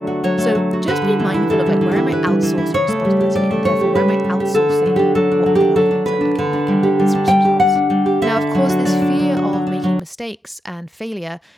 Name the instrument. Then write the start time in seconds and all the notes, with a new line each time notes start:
nylon-string guitar
Already playing: D3 F#3 A3 D5
0.07 F#4
0.24 F#3 C#5
0.38 A3
0.55 F#3
0.73 F#4
0.88 D3 B4
1.02 G3
1.20 E3
1.34 E4
1.50 E3 A4
1.66 G3
1.81 E3
1.92 G4
1.96 E4
2.12 E3 B4
2.27 G3
2.42 E3
2.58 E4
2.74 C#3 C#5
2.88 A3
3.05 G3
3.21 G4
3.35 G3 D5
3.51 A3
3.65 G3 C#5
3.81 G4
3.95 G3 B4
4.08 A3
4.24 G3
4.40 G4
4.54 D3 A4
4.69 D4
4.86 F#3
4.96 D4 G4
5.15 F#3 A4
5.32 D4
5.46 F#3
5.55 G4
5.60 D4
5.76 F#3 A4
5.91 D4
6.06 F#3 B4
6.21 D4
6.38 D3
6.53 D4
6.68 G3
6.83 G4
6.99 G3
7.15 D4
7.28 G3 G5
7.45 G4
7.60 G3 F#5
7.75 D4
7.90 G3
8.06 G4
8.22 D3 E5
8.36 D4
8.55 F#3
8.69 F#4
8.85 F#3 D5
9.02 D4
9.19 F#3
9.37 F#4
9.53 F#3
9.67 D4
9.84 F#3